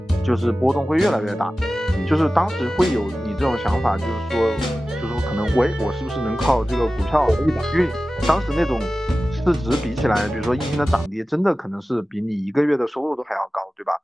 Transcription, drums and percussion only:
0.09 kick, closed hi-hat
0.39 closed hi-hat
0.69 closed hi-hat
0.98 snare, closed hi-hat
1.27 closed hi-hat
1.57 kick, closed hi-hat
1.88 kick, closed hi-hat
2.18 closed hi-hat
2.48 closed hi-hat
2.79 snare, closed hi-hat
3.09 closed hi-hat
3.38 kick, closed hi-hat
3.68 kick, closed hi-hat
3.98 closed hi-hat
4.29 closed hi-hat
4.58 snare, closed hi-hat
4.89 closed hi-hat
5.18 kick, closed hi-hat
5.48 kick, closed hi-hat
5.79 closed hi-hat
6.09 closed hi-hat
6.38 snare, closed hi-hat
6.68 closed hi-hat
6.99 kick, closed hi-hat
7.29 kick, closed hi-hat
7.59 closed hi-hat
7.89 closed hi-hat
8.20 snare, closed hi-hat
8.51 closed hi-hat
8.80 closed hi-hat
9.09 kick, high tom
9.24 kick
9.54 mid tom
9.71 snare
9.97 mid tom
10.15 snare
10.43 floor tom
10.60 snare
10.73 floor tom
10.86 kick, crash

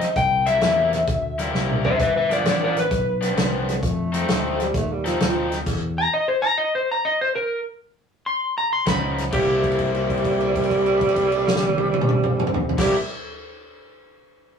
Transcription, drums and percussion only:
0.01 snare, closed hi-hat
0.16 kick, snare, closed hi-hat
0.46 snare, closed hi-hat
0.61 snare, closed hi-hat
0.93 snare, closed hi-hat
1.07 kick, snare, closed hi-hat
1.39 snare, closed hi-hat
1.55 snare
1.70 mid tom
1.85 floor tom
2.00 kick, snare, closed hi-hat
2.31 snare, closed hi-hat
2.46 snare, closed hi-hat
2.77 snare, closed hi-hat
2.91 kick, snare, closed hi-hat
3.22 snare, closed hi-hat
3.37 snare, closed hi-hat
3.69 snare, closed hi-hat
3.83 kick, snare, closed hi-hat
4.14 snare, closed hi-hat
4.28 snare, closed hi-hat
4.60 snare, closed hi-hat
4.74 kick, snare, closed hi-hat
5.06 snare, closed hi-hat
5.20 snare, closed hi-hat
5.52 snare, closed hi-hat
5.66 kick, snare, closed hi-hat, crash
8.86 kick, snare, closed hi-hat
9.18 snare, closed hi-hat
9.33 kick, crash
9.64 kick, crash
9.72 crash
9.79 kick, crash
9.95 crash
10.10 kick, crash
10.18 crash
10.25 kick, crash
10.41 crash
10.55 kick, crash
10.64 crash
10.70 kick, crash
10.86 crash
11.01 kick, crash
11.09 crash
11.16 kick, crash
11.32 crash
11.48 snare
11.56 snare
11.63 high tom
11.78 high tom
11.94 high tom
12.01 mid tom
12.09 mid tom
12.24 mid tom
12.40 mid tom
12.47 mid tom
12.54 floor tom
12.69 floor tom
12.78 kick, snare, crash

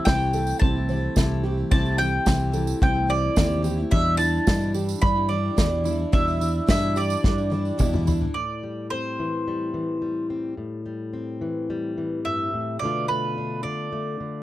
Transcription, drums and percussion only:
0.05 kick, snare, tambourine
0.20 tambourine
0.33 tambourine
0.47 tambourine
0.62 kick
0.89 tambourine
1.16 kick, snare, tambourine
1.72 kick, tambourine
1.85 tambourine
1.98 tambourine
2.26 kick, snare, tambourine
2.40 tambourine
2.53 tambourine
2.67 tambourine
2.82 kick
3.09 tambourine
3.36 kick, snare, tambourine
3.64 tambourine
3.91 kick, tambourine
4.19 tambourine
4.47 kick, snare, tambourine
4.61 tambourine
4.74 tambourine
4.89 tambourine
5.03 kick
5.30 tambourine
5.58 kick, snare, tambourine
5.85 tambourine
6.13 kick, tambourine
6.27 tambourine
6.41 tambourine
6.68 kick, snare, tambourine
6.96 tambourine
7.10 tambourine
7.24 kick, snare, tambourine
7.38 tambourine
7.51 high tom, tambourine
7.65 tambourine
7.79 kick, mid tom, tambourine
7.93 mid tom, tambourine
8.07 floor tom, tambourine
8.22 floor tom

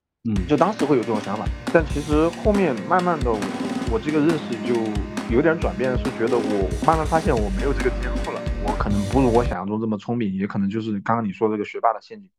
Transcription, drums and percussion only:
0.36 kick, ride
0.58 snare, ride
0.80 snare, clap, ride
1.03 ride
1.14 snare
1.24 ride
1.36 ride
1.46 kick, ride
1.67 snare, clap, ride
1.79 kick
1.90 kick, open hi-hat
2.12 kick, ride
2.33 ride
2.45 kick
2.55 snare, clap, ride
2.77 ride
2.99 ride
3.21 kick, ride
3.33 snare
3.42 snare, clap, ride
3.49 snare, ride
3.54 snare, ride
3.59 snare, ride
3.65 snare, ride
3.69 snare, ride
3.75 snare, ride
3.81 snare, ride
3.87 kick, ride
4.08 snare, ride
4.30 snare, clap, ride
4.52 ride
4.65 snare
4.75 ride
4.85 ride
4.95 kick, ride
5.18 snare, clap, ride
5.29 kick
5.62 kick, ride
5.84 ride
5.95 kick
6.05 snare, clap, ride
6.27 snare, ride
6.32 snare, ride
6.39 snare, ride
6.44 snare, ride
6.49 snare, ride
6.61 kick
6.71 kick, open hi-hat
6.82 snare, ride
6.93 kick, clap
7.04 kick, open hi-hat
7.15 snare, ride
7.26 kick
7.37 kick, ride
7.59 snare, ride
7.81 snare, clap, ride
8.03 ride
8.15 snare
8.24 ride
8.36 ride
8.46 kick, ride
8.68 snare, clap, ride
8.80 kick
8.90 kick, open hi-hat
9.12 kick, ride
9.35 ride
9.46 kick

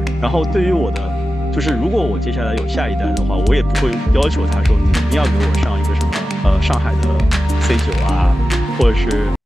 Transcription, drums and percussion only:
0.07 finger snap
0.96 finger snap
1.68 finger snap
2.58 finger snap
3.17 closed hi-hat
3.47 kick, closed hi-hat
3.76 clap, closed hi-hat
3.93 finger snap
4.06 kick
4.23 closed hi-hat
4.52 closed hi-hat
4.65 finger snap, kick
4.82 kick
4.84 kick
4.89 kick
4.91 kick
4.93 kick, clap, closed hi-hat
5.12 cabasa
5.25 clap, closed hi-hat
5.42 clap
5.55 finger snap, closed hi-hat
5.63 percussion blips
5.84 cabasa
6.01 closed hi-hat
6.14 clap
6.31 finger snap, closed hi-hat
6.44 kick
6.73 closed hi-hat
7.03 closed hi-hat
7.20 finger snap, kick
7.33 clap, closed hi-hat
7.49 cabasa
7.63 clap
7.68 clap
7.72 clap
7.79 clap, closed hi-hat
7.82 clap
7.88 clap
7.92 finger snap
7.95 finger snap
7.98 finger snap
8.01 finger snap
8.02 finger snap
8.06 finger snap, closed hi-hat
8.22 kick
8.52 clap, closed hi-hat
8.81 kick, closed hi-hat
9.11 closed hi-hat

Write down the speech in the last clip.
然后，对于我的，就是如果我接下来有下一代的话，我也不会要求他说，你一定要给我上一个什么，呃，上海的 C 九啊，或者是。